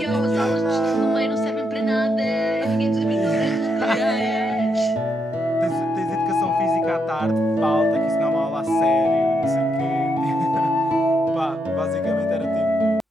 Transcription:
0.06 nylon-string guitar A2, flute B4
0.50 nylon-string guitar E3
0.94 nylon-string guitar A3 C#4, flute A4
1.37 nylon-string guitar A3
1.80 nylon-string guitar A3 C#4
2.21 nylon-string guitar E3, flute B4
2.63 nylon-string guitar A2, flute C#5
3.02 nylon-string guitar A3, flute D5
3.41 nylon-string guitar C#4, flute E5
3.80 nylon-string guitar A3
4.20 nylon-string guitar A4, flute F#5
4.58 nylon-string guitar A3, flute E5
4.96 nylon-string guitar B2, flute D5
5.33 nylon-string guitar E3, flute E5
5.70 nylon-string guitar D4, flute G#5
6.08 nylon-string guitar E3
6.46 nylon-string guitar E4
6.82 nylon-string guitar E3, flute B4
7.20 nylon-string guitar A2, flute C#5
7.57 nylon-string guitar E3, flute D5
7.94 nylon-string guitar C#4, flute E5
8.31 nylon-string guitar E3
8.67 nylon-string guitar E4, flute G#5
9.05 nylon-string guitar E3, flute F#5
9.43 nylon-string guitar C#3, flute E5
9.79 nylon-string guitar E3, flute F#5
10.16 nylon-string guitar C#4, flute A5
10.53 nylon-string guitar E3
10.91 nylon-string guitar E4
11.27 nylon-string guitar E3
11.65 nylon-string guitar F#2, flute C#5
12.03 nylon-string guitar A3, flute D5
12.42 nylon-string guitar C#4, flute E5
12.80 nylon-string guitar A3

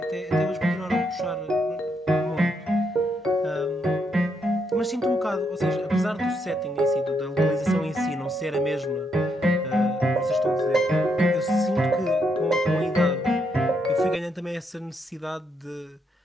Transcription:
0.02 marimba A#4
0.31 cello D#3, grand piano F#4, marimba D#5
0.61 cello F3
0.90 cello A#3, marimba F#5
1.19 grand piano C#5
1.49 grand piano F#4, marimba D#5
1.79 marimba A#4
2.07 cello D#3, grand piano F#4, marimba D#5
2.37 cello F3
2.66 cello G#3, marimba F5
2.96 grand piano A#4
3.25 grand piano F#4, marimba C#5
3.56 marimba G#4
3.84 cello D#3, grand piano F#4, marimba C#5
4.13 cello F3
4.42 cello G#3, marimba F5
4.72 grand piano A#4
5.02 grand piano F#4, marimba C#5
5.32 marimba G#4
5.61 cello D#3, grand piano F#4, marimba C#5
5.90 cello F#3
6.19 cello B3, marimba F#5
6.49 grand piano C#5
6.78 grand piano G#4, marimba C#5
7.07 marimba G#4
7.37 cello D#3, grand piano G#4, marimba C#5
7.66 cello F#3
7.95 cello B3, marimba F#5
8.25 grand piano C#5
8.54 grand piano G#4, marimba C#5
8.83 marimba G#4
9.13 cello D#3, grand piano G#4, marimba C#5
9.42 cello F3, clarinet C5, marimba C5
9.72 cello G#3, marimba F#5
10.00 cello C3, marimba F5
10.16 grand piano C5
10.31 marimba D#5
10.45 grand piano F#4
10.59 marimba G#4
10.74 grand piano C5, violin C6
10.89 cello D#3, marimba D#5
11.03 grand piano F#4
11.19 cello F3, marimba C5
11.48 cello G#3, marimba F#5
11.77 cello C3, marimba F5
11.92 grand piano C5
12.07 marimba D#5
12.22 grand piano F#4
12.36 marimba G#4
12.51 grand piano C5, violin C6
12.65 cello D#3, marimba D#5
12.80 grand piano F#4
12.95 cello F3, clarinet A#4, marimba C5
13.25 cello A#3, marimba F#5
13.55 cello C3, marimba F5
13.69 grand piano C5
13.85 marimba C#5
13.98 grand piano F#4

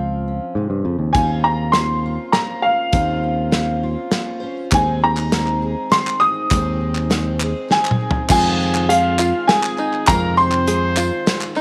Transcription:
Already playing: picked electric bass C#2, steel-string acoustic guitar F3 C4 F4, upright piano F5
0.28 steel-string acoustic guitar C#4
0.55 picked electric bass G#2, steel-string acoustic guitar C3
0.70 picked electric bass G2
0.85 picked electric bass F2, steel-string acoustic guitar C#3
0.99 picked electric bass D#2
1.13 picked electric bass D#2, steel-string acoustic guitar D#2 C4, twelve-string acoustic guitar D#3 A#3 F4 C5, upright piano G#5, kick, closed hi-hat
1.17 steel-string acoustic guitar C#4 F4
1.44 steel-string acoustic guitar C#4, upright piano A#5
1.72 steel-string acoustic guitar F3, twelve-string acoustic guitar A#3 F4, upright piano C6, snare, closed hi-hat
1.77 twelve-string acoustic guitar C5
2.06 steel-string acoustic guitar F4
2.32 steel-string acoustic guitar F3, twelve-string acoustic guitar A#3 F4 C5, upright piano A#5, snare, closed hi-hat
2.62 steel-string acoustic guitar C#4, upright piano F5
2.92 picked electric bass D#2, steel-string acoustic guitar D#2 C4 C#4 F4, twelve-string acoustic guitar D#3 A#3 F4 C5, kick, closed hi-hat
3.23 steel-string acoustic guitar C#4
3.51 steel-string acoustic guitar F3, twelve-string acoustic guitar A#3 F4 C5, snare, closed hi-hat
3.83 steel-string acoustic guitar F4
4.11 steel-string acoustic guitar F3, twelve-string acoustic guitar A#3 C#4 F4 C5, snare, closed hi-hat
4.40 steel-string acoustic guitar C#4, twelve-string acoustic guitar C#4 F4 C5
4.71 steel-string acoustic guitar D#2 C4 D#4 G#4, picked electric bass D#2, twelve-string acoustic guitar D#3 G#3 C4 C5, upright piano G#5, kick, clap, closed hi-hat
5.02 steel-string acoustic guitar C4, upright piano A#5
5.17 steel-string acoustic guitar D#4, clap
5.30 twelve-string acoustic guitar D#3 G#3 C4 C5, steel-string acoustic guitar D#3, snare, closed hi-hat
5.46 clap
5.62 steel-string acoustic guitar G#4
5.90 twelve-string acoustic guitar D#3 G#3 C4 C5, steel-string acoustic guitar D#3, upright piano C6, snare, closed hi-hat
6.07 clap
6.20 steel-string acoustic guitar D#4, upright piano D#6, clap
6.50 steel-string acoustic guitar D#2 C4 D#4 G#4, picked electric bass D#2, twelve-string acoustic guitar D#3 G#3 C4 C5, kick, clap, closed hi-hat
6.81 steel-string acoustic guitar D#4
6.95 clap
7.09 twelve-string acoustic guitar D#3 G#3 C4 C5, steel-string acoustic guitar D#3, snare, clap, closed hi-hat
7.39 twelve-string acoustic guitar G#3 C4 C5, steel-string acoustic guitar G#4, clap
7.68 twelve-string acoustic guitar D#3 G#3 C4 C5, steel-string acoustic guitar D#3, trumpet G#4, upright piano G#5, snare
7.85 clap
7.91 mid tom
8.01 steel-string acoustic guitar D#4
8.11 floor tom
8.29 twelve-string acoustic guitar F2 C3 D#3 G#3 C4 F4, picked electric bass F2, five-string banjo F4, trumpet G#4, upright piano G#5, kick, clap, crash, tambourine
8.60 tambourine
8.75 clap
8.89 twelve-string acoustic guitar D#3 G#3 C4 F4, trumpet F4, five-string banjo G#4, upright piano F5, closed hi-hat
9.19 five-string banjo F4, clap, tambourine
9.47 twelve-string acoustic guitar D#3 G#3 C4 F4, trumpet G#4, upright piano G#5, snare, closed hi-hat, tambourine
9.63 clap, tambourine
9.78 five-string banjo D#4, clap, tambourine
9.93 clap
10.07 twelve-string acoustic guitar F2 C3 D#3 G#3 C4 F4, picked electric bass F2, five-string banjo F4, trumpet A#4, upright piano A#5, kick, clap, closed hi-hat, tambourine
10.37 trumpet C5, upright piano C6, tambourine
10.52 clap
10.66 twelve-string acoustic guitar D#3 G#3 C4 F4, five-string banjo G#4, closed hi-hat
10.97 five-string banjo F4, clap, tambourine
11.26 twelve-string acoustic guitar D#3 G#3 C4 F4, snare, closed hi-hat, tambourine
11.41 clap, tambourine
11.56 five-string banjo D#4, clap, tambourine

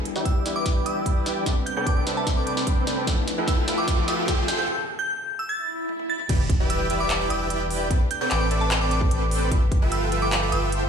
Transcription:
Already playing: string section D3 G3 E4 G4 B4, tine electric piano G3 B3 D4 E4, riser
0.05 closed hi-hat
0.16 supersaw synth E4 G4 B4 D5 G5, snare
0.25 synth bell E6, kick, closed hi-hat
0.44 tine electric piano G3 B3 D4 E4, supersaw synth E4 G4 B4 D5 E5, snare, closed hi-hat
0.56 synth bell D6
0.66 kick, snare, closed hi-hat
0.76 supersaw synth E4 G4 B4 D5 G5
0.86 synth bell E6, closed hi-hat
1.06 supersaw synth E4 G4 B4 D5 G5, kick, closed hi-hat
1.26 snare, closed hi-hat
1.44 string section C3 A3 D4, tine electric piano G3 B3 C4, supersaw synth C4 A4 B4 D5 G5, kick, snare, closed hi-hat
1.48 tine electric piano D4
1.66 synth bell G6, closed hi-hat
1.77 supersaw synth C4 A4 B4 D5 G5, synth bell G6
1.86 synth bell D6, kick, closed hi-hat
1.97 synth bell D6
2.05 tine electric piano G3 C4 B4, supersaw synth C4 A4 B4 D5 E5, snare, closed hi-hat
2.09 tine electric piano D4
2.17 synth bell A5
2.27 kick, snare, closed hi-hat
2.37 supersaw synth C4 A4 B4 D5 G5, synth bell D6
2.47 synth bell D6, closed hi-hat
2.57 snare
2.67 supersaw synth C4 A4 B4 D5 G5, kick, closed hi-hat
2.87 snare, closed hi-hat
3.06 tine electric piano F3 A3 B3, string section F3 E4 G4, supersaw synth F4 A4 B4 E5 G5, kick, snare, closed hi-hat
3.10 tine electric piano E4
3.28 snare, closed hi-hat
3.38 supersaw synth F4 A4 B4 E5 G5
3.47 synth bell E6, kick, snare, closed hi-hat
3.66 tine electric piano F3 A3 B3 E4, supersaw synth F4 A4 B4 E5 G5, snare, closed hi-hat
3.78 synth bell D6
3.88 kick, snare, closed hi-hat
3.98 supersaw synth F4 A4 B4 E5 G5
4.08 synth bell E6, snare, closed hi-hat
4.28 supersaw synth F4 A4 C5 E5 G5, kick, snare, closed hi-hat
4.48 string section C4 E4, synth bell G6, snare, closed hi-hat
4.58 synth bell G6
4.99 synth bell G6
5.39 synth bell E6
5.49 synth bell A6, swell
5.89 high tom
5.99 high tom
6.10 synth bell A6
6.19 mid tom
6.29 sub bass E1, string section E3 G3 B3 D4 G4, supersaw synth E4 G4 B4 D5 G5, kick, closed hi-hat, crash, impact
6.50 kick, closed hi-hat
6.60 supersaw synth E4 G4 B4 D5 G5
6.70 synth bell E6, closed hi-hat
6.90 supersaw synth E4 G4 B4 D5 E5, closed hi-hat
7.00 synth bell D6
7.10 clap, closed hi-hat
7.20 supersaw synth E4 G4 B4 D5 G5
7.30 sub bass E1, synth bell E6, closed hi-hat
7.50 supersaw synth E4 G4 B4 D5 G5, closed hi-hat
7.71 open hi-hat
7.90 string section C3 A3 B4, supersaw synth C4 A4 B4 D5 G5, kick, closed hi-hat
8.11 synth bell G6, closed hi-hat
8.21 supersaw synth C4 A4 B4 D5 G5, synth bell G6
8.31 sub bass A1, synth bell D6, clap, closed hi-hat
8.41 synth bell D6
8.51 supersaw synth C4 A4 B4 D5 E5, closed hi-hat
8.61 synth bell A5
8.71 clap, closed hi-hat
8.81 supersaw synth C4 A4 B4 D5 G5, synth bell D6
8.91 synth bell D6, closed hi-hat
9.01 kick
9.11 sub bass A1, supersaw synth C4 A4 B4 D5 G5, closed hi-hat
9.31 open hi-hat
9.51 sub bass G1, string section F3 E5, supersaw synth F4 A4 B4 E5 G5, kick, closed hi-hat
9.72 kick, closed hi-hat
9.82 supersaw synth F4 A4 B4 E5 G5
9.92 synth bell E6, closed hi-hat
10.12 supersaw synth F4 A4 B4 E5 G5, closed hi-hat
10.22 synth bell D6
10.32 clap, closed hi-hat
10.42 supersaw synth F4 A4 B4 E5 G5
10.52 sub bass G1, synth bell E6, closed hi-hat
10.72 supersaw synth F4 A4 C5 E5 G5, closed hi-hat

